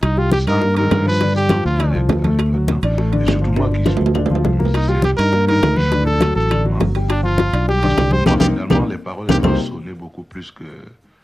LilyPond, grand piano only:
\new Staff \with { instrumentName = "Grand piano" } { \time 4/4 \key c \minor \tempo 4 = 204 r8 <g g'>4 <ees' ees''>8 <bes bes'>8 <ees ees'>4 <f f'>8 | <d d'>4 <f f'>4 <d d'>8 <f f'>4 <a a'>8~ | <a a'>8 <fis fis'>4 <d' d''>8 <a a'>8 <d d'>4 <f f'>8 | <d d'>4 <f f'>4 <d d'>8 <f f'>4 <bes bes'>8~ |
<bes bes'>8 <g g'>4 <ees' ees''>8 <bes bes'>8 <ees ees'>4 <fis fis'>8 | <d d'>4 <fis fis'>4 <d d'>8 <fis fis'>4 <g g'>8~ | <g g'>8 <f f'>4 <d' d''>8 <g g'>8 <d d'>4 <g g'>8 | <bes c' ees'>8 <bes c' ees'>8 r8 <bes c' ees'>8 r4. <bes c' ees'>8 |
<c g bes c' ees' g'>8 r2. r8 | }